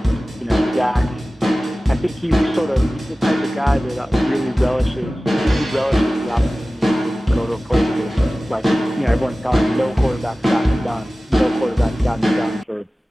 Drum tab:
CC |----------------|----------------|----------------|x---------------|
HH |x-x-x-x-x-x-x-x-|x-x-x-x-x-x-x-x-|x-x-x-x-x-x-----|--o-o-o-o-o-o-o-|
SD |----o-------o---|----o-------o---|----o---------oo|----o--o----o---|
T1 |----------------|----------------|------------o---|----------------|
BD |o---o---o-------|o---o---o-------|o---o---o-o-----|o---o---o-------|

CC |----------------|----------------|----------------|
HH |o-o-o-o-o-o-o-o-|o-o-o-o-o-o-o-o-|o-o-o-o-o-o-o-o-|
SD |----o--o----o---|----o-------o---|----o-------o---|
T1 |----------------|----------------|----------------|
BD |o---o---o-------|o---o---o-----o-|----o---o-o-----|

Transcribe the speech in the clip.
you know Zach. I think he sort of he's the type of guy that really relishes he relishes the opportunity to go to a place that like you know everyone's telling him no quarterback's gotten it done, no quarterback's gotten it done for